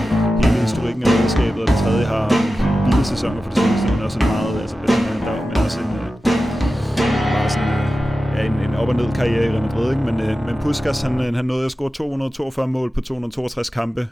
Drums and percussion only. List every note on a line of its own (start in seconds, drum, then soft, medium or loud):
0.43 kick loud
0.43 open hi-hat soft
1.05 snare medium
1.05 open hi-hat soft
1.36 kick medium
1.67 kick loud
1.67 open hi-hat soft
2.29 snare loud
2.29 open hi-hat soft
2.91 kick medium
2.91 open hi-hat soft
3.55 snare loud
3.55 open hi-hat soft
3.88 kick medium
4.20 kick medium
4.20 open hi-hat soft
4.87 snare loud
4.87 open hi-hat soft
5.55 kick medium
5.55 open hi-hat soft
6.25 snare medium
6.25 open hi-hat soft
6.61 kick medium
6.97 snare medium
6.97 crash medium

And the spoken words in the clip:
hele historikken af lederskabet, og den tredje har nogle helt vilde sæsoner på det seneste, men også en meget, altså Benzema, der, men også en, øh, et meget sådan, øh, ja, en, en op- og ned karriere i Real Madrid, ikke? Men, øh, men Puskas, han, øh, han nåede at score 242 mål på 262 kampe,